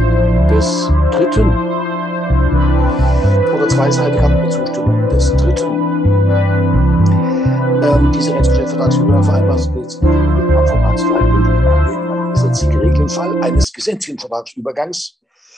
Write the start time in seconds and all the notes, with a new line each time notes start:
Already playing: A1 F3 D4 E4 C5
0.40 D2 F3 D4 E4 C5
0.89 D2
1.36 A1
2.30 C2
2.50 C2 E3 C4 D4 B4
2.99 C2
3.24 G2
3.71 C3
4.16 C2 E3 C4 D4 B4
4.86 A2
5.11 C2
5.33 C2
6.05 G2
6.25 E3 C4 D4 B4
6.74 C2
6.99 G2
7.45 C3
7.91 C2 E3 C4 D4 B4
8.39 C2
8.86 C3
9.08 G2
9.55 D2
10.00 D2 F3 D4 E4 C5
10.49 D2
10.74 A1
11.21 A1
11.66 D2 F3 D4 E4 C5
12.36 B2
12.61 D2
12.83 D2
13.55 C2